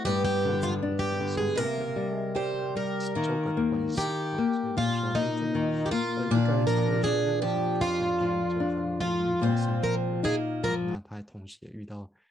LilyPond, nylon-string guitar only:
\new Staff \with { instrumentName = "Nylon-string guitar" } { \clef bass \time 2/4 \key g \phrygian \tempo 4 = 77 g,8 d8 d'8 d8 | c8 g8 g'8 g8 | \key ees \major ees8 bes8 ees8 bes8 | bes,8 bes8 ees8 bes8 |
bes,8 f8 d'8 f8 | f,8 f8 d'8 f8 | bes,8 f8 ees'8 f8 | }